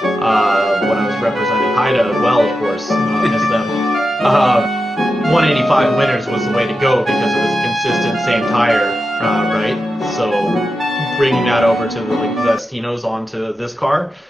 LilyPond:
<<
  \new Staff \with { instrumentName = "Bandoneon" } { \time 4/4 \key fis \minor \tempo 4 = 114 cis''8 eis''4 fis''8 cis''8 b'4 cis''8 | d''8 b'8 cis''8 d''2 eis''8 | dis''8 fis''4 gis''8 eis''8 dis''4 eis''8 | fis''8 d''8 fis''8 gis''2 eis''8 |
d''8 eis''4 fis''8 cis''8 r4 gis''8 | fis''8 a''4 b''8 fis''8 r4 d''8 | }
  \new Staff \with { instrumentName = "String section" } { \time 4/4 \key fis \minor <a fis' gis'>4. <a fis' gis'>4. <a fis' gis'>8 r8 | <a d' fis'>4. <a d' fis'>4. <a d' fis'>8 r8 | <gis bis fis'>4. <gis bis fis'>4. <gis bis fis'>8 r8 | <cis a cis' fis'>4. <cis a cis' fis'>8 <gis cis' eis'>8 r8 <gis cis' eis'>8 r8 |
<a d' fis'>4. <a d' fis'>4. <a d' fis'>8 r8 | <b d' fis'>4. <b d' fis'>4. <b d' fis'>8 r8 | }
  \new Staff \with { instrumentName = "Grand piano" } { \clef bass \time 4/4 \key fis \minor <fis, fis a cis' gis'>4. <cis, cis fis a cis' gis'>4. <fis, fis a cis' gis'>8 r32 b,,32 bis,,32 cis,32 | <d, d fis a d' a'>4. <a,, a, fis a d' a'>4. <d, d fis a d' a'>8 r8 | <gis,, gis, dis gis bis fis'>4. <dis,, dis, dis gis bis fis'>4. <gis,, gis, dis gis bis fis'>8 r8 | <cis, cis fis a fis'>4. <cis, cis fis a fis'>8 <cis, cis eis gis eis'>8 r8 <gis,, gis, cis eis gis eis'>8 r32 b,,32 bis,,32 cis,32 |
<d, d fis a fis'>4. <a,, a, d fis a fis'>4. <d, d fis a fis'>8 r32 gis,,32 a,,32 ais,,32 | <b,, b, d fis b fis'>4. <fis,, fis, d fis b fis'>4. <b,, b, d fis b fis'>8 r8 | }
>>